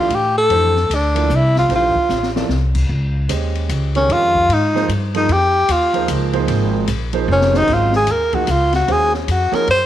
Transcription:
Already playing: F4
0.10 A2, ride
0.15 G4
0.38 A4
0.50 F2 E3 A3 D4 G4 C5, ride
0.76 snare
0.90 D2, hi-hat pedal, ride
0.95 D4
1.15 F3 A#3 E4 A4 D5, ride
1.30 C2, hi-hat pedal
1.36 E4
1.56 F4, snare
1.69 A#1 E3 A3 D4 G4 C5, snare, ride
1.75 F4
1.96 muted upright bass stroke, kick
2.09 A1, snare, hi-hat pedal
2.23 snare
2.36 F3 A#3 E4 A4 D5, snare
2.49 C2, snare
2.75 kick, crash
2.89 C#2
3.29 D#2 G#3 C#4 G4 C5 D#5, hi-hat pedal, ride
3.55 ride
3.69 C#2, hi-hat pedal, ride
3.95 D#3 G#3 C#4 G4 A#4, ride
4.09 F2 F4, ride
4.35 kick
4.49 G#2, ride
4.53 D#4
4.75 F3 A#3 D#4 G#4 C5, snare
4.88 G2, hi-hat pedal, ride
5.14 F3 A#3 D#4 G#4 D#5, ride
5.29 F2, ride
5.33 G4
5.69 D#2 F4, hi-hat pedal, ride
5.93 F3 A#3 D#4 G#4 C5, ride
6.08 C#2, hi-hat pedal, ride
6.33 F3 A#3 D#4 G#4 C5, ride
6.48 G#1, ride
6.88 A#1, hi-hat pedal, ride
7.13 F3 A#3 D#4 G#4 C5, ride
7.28 F1 C#4
7.41 snare
7.53 D#3 G#3 C#4 D#4 F#4 C5, snare
7.67 G#1 F#3 C4 F4 A#4 D#5, kick, crash
7.73 F4
7.93 G#4, snare
8.07 D#2, hi-hat pedal, ride
8.11 A#4
8.33 F3 A#3 D#4 F#4 G#4 A#4, kick, ride
8.47 C#2, hi-hat pedal, ride
8.52 F4
8.73 F#4, snare, ride
8.87 D#2 D#3 G#3 C#4 F#4 G#4 C5, ride
9.14 C#4, snare
9.28 F2 F#4, hi-hat pedal, ride
9.52 F3 A#3 D#4 G#4 A#4 C#5, muted upright bass stroke, snare, ride
9.67 F#2 C5, ride

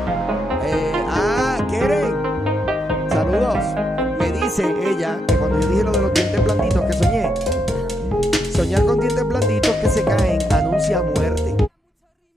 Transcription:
Already playing: C4 D#4, downlifter
0.07 F1 F3 G#4 F5
0.29 G#3 C#5
0.50 F2 C4 C5
0.62 F1
0.72 F1 D#4 A#4
0.94 F4
1.05 C2
1.16 F1 D#4 G#4
1.37 F1 C4
1.59 F2 G#3
1.81 G#1 D#3 G3 G#4 G5
2.03 G#3 A#4
2.24 C4
2.36 G#2
2.46 D#4 C5
2.63 G#1
2.68 G4 D#5
2.90 G#1 D#4 C5
3.11 G#2 C4 C#5
3.23 C2
3.33 G#3 D#5
3.45 A#1
3.55 G#1 G3 F5
3.77 G#3 D#5
3.98 A#1 C4 C5
4.10 G#1
4.20 D#2 D#4 A#4
4.42 G#4
4.63 D#4 G#4
4.85 C4
5.07 G#3
5.29 C2 C5, kick, closed hi-hat, impact
5.51 A#4
5.62 closed hi-hat
5.94 C5, closed hi-hat
6.05 G2
6.16 D#5, snare, clap, closed hi-hat
6.37 G2 C5, kick
6.49 closed hi-hat
6.59 A#1 C#5
6.71 C2, kick, closed hi-hat
6.81 D#5
6.92 closed hi-hat
7.03 F1 F5, kick, closed hi-hat
7.24 C#5
7.36 closed hi-hat
7.41 closed hi-hat
7.46 F2 C5, closed hi-hat
7.52 closed hi-hat
7.58 F1
7.68 F1 A#4, closed hi-hat
7.90 closed hi-hat
8.01 C2
8.11 F1 G#4
8.23 closed hi-hat
8.33 F1, snare, clap
8.45 closed hi-hat
8.55 F2, kick, open hi-hat
8.77 G#1 G#4, kick, closed hi-hat
8.98 A#4
9.10 closed hi-hat
9.32 G#2
9.42 C5, closed hi-hat
9.58 G#1
9.63 D#5, snare, clap, closed hi-hat
9.85 G#1 C5, kick
9.97 closed hi-hat
10.07 G#2 C#5
10.18 C2, kick, closed hi-hat
10.29 D#5
10.40 A#1, closed hi-hat
10.50 G#1 F5, kick, closed hi-hat
10.72 D#5
10.84 closed hi-hat
10.94 A#1 C5
11.05 G#1
11.16 D#2 A#4, closed hi-hat
11.37 closed hi-hat
11.49 G#2
11.59 G#1 G#4, kick

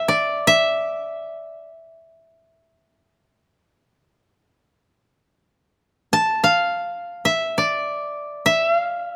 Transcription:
Already playing: E5
0.08 D5
0.47 E5
6.13 A5
6.44 F5
7.25 E5
7.58 D5
8.46 E5
8.73 F5

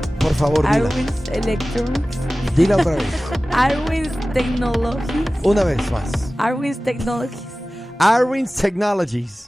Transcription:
Already playing: D#1 C3 F3 F4 C5 F5
0.03 kick, closed hi-hat, shaker
0.21 snare, closed hi-hat
0.29 kick
0.38 closed hi-hat, shaker
0.47 closed hi-hat
0.56 F1 D#3 A#3, kick, closed hi-hat
0.64 cross-stick
0.73 closed hi-hat, shaker
0.91 F1, snare, closed hi-hat
0.99 cross-stick
1.08 kick, cross-stick, closed hi-hat, shaker
1.17 closed hi-hat
1.25 closed hi-hat
1.34 closed hi-hat, shaker
1.43 closed hi-hat, shaker
1.52 E1
1.60 snare, closed hi-hat
1.78 F1, closed hi-hat, shaker
1.87 closed hi-hat
1.95 kick, closed hi-hat
2.04 cross-stick
2.13 closed hi-hat, shaker
2.21 shaker
2.30 snare, closed hi-hat
2.39 cross-stick
2.48 kick, closed hi-hat, shaker
2.56 closed hi-hat
2.65 closed hi-hat
2.74 closed hi-hat, shaker
2.82 kick, closed hi-hat, shaker
3.00 snare, closed hi-hat
3.09 kick
3.17 C2, closed hi-hat, shaker
3.26 closed hi-hat
3.35 F1, kick, closed hi-hat
3.44 cross-stick
3.52 closed hi-hat, shaker
3.70 F1, snare, closed hi-hat
3.78 cross-stick
3.87 kick, closed hi-hat, shaker
3.96 closed hi-hat
4.04 closed hi-hat
4.13 closed hi-hat, shaker
4.22 closed hi-hat, shaker
4.39 snare, closed hi-hat
4.57 F1, closed hi-hat, shaker
4.66 closed hi-hat
4.74 kick, closed hi-hat
4.83 cross-stick
4.92 closed hi-hat, shaker
5.00 shaker
5.09 F1, snare, closed hi-hat
5.18 cross-stick
5.27 kick, cross-stick, closed hi-hat, shaker
5.35 closed hi-hat
5.44 F1, closed hi-hat
5.53 closed hi-hat, shaker
5.61 kick, closed hi-hat, shaker
5.79 snare, closed hi-hat
5.88 kick
5.96 closed hi-hat, shaker
6.05 closed hi-hat
6.14 F1, kick

